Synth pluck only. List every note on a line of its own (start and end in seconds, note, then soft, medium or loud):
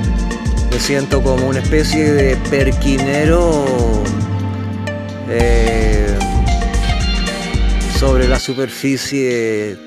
0.00 0.15 D5 medium
1.12 1.61 D5 loud
1.92 2.19 F5 loud
2.19 2.57 D5 loud
2.61 3.00 D5 loud
3.00 3.13 F5 loud
3.14 5.09 F5 medium
4.87 5.42 D5 medium
5.41 5.52 G5 loud
5.67 6.22 F5 loud
6.21 6.48 G5 loud
6.48 6.88 F5 loud
6.89 7.29 F5 loud
7.28 8.41 D5 medium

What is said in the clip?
me siento como una especie de perquinero eh, sobre la superficie